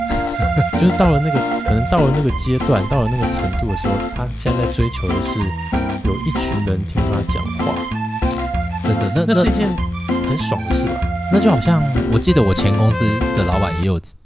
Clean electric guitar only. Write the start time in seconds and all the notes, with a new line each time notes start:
0.10 D4 F4 A#4
0.73 D4 F4 A#4
1.35 D4 F4 A#4
1.97 D4 F4 A#4
2.60 C4 F4 A4
3.22 C4 F4 A4
3.84 C4 F4 A4
4.46 C4 F4 C5
5.09 C4 E4 G4
5.72 C4 E4 A#4
6.35 C4 E4 G4
6.96 C4 E4 G4
7.59 C4 F4 A4
8.22 C4 F4 C5
8.84 C4 F4 A4
9.32 E5
9.46 C4 F4 A4 F5
9.63 A5
10.09 C4 F4 C5
10.70 C4 F4 C5
11.32 C4 F4 A4
11.95 C4 F4 G4
12.57 C4 F4 A4
13.20 C4 F4 A4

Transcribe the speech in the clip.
就是到了那个，可能到了那个阶段，到了那个程度的时候，他现在在追求的是有一群人听他讲话。真的，那那是一件很爽的事吧？那就好像我记得我前公司的老板也有